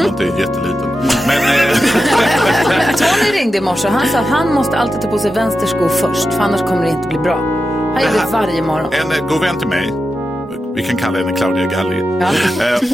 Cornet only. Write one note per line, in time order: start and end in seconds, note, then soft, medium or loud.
0.06 0.96 C#5 medium
0.94 1.26 D#5 medium
1.24 1.82 F5 medium
1.83 3.28 A#4 medium
3.58 4.48 B4 medium
4.46 4.78 C#5 medium
4.76 5.34 D#5 medium
5.35 6.24 C#5 medium
6.22 6.54 F5 medium
6.53 7.11 F#5 medium
7.12 7.98 B4 medium
8.00 8.29 C#5 medium
8.30 8.90 C5 medium
8.91 10.43 A#4 medium
10.76 12.58 A#4 medium
12.57 12.60 D#5 medium